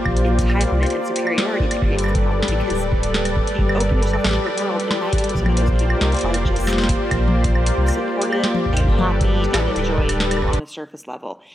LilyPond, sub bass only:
\new Staff \with { instrumentName = "Sub bass" } { \clef bass \time 4/4 \key bes \major \tempo 4 = 136 bes,,4. c,8 r2 | g,,4. a,,8 d,,4. r8 | g,,4. a,,8 r2 | bes,,4. c,8 f,,4. r8 |
bes,,4. c,8 r2 | g,,4. a,,8 d,,4. r8 | }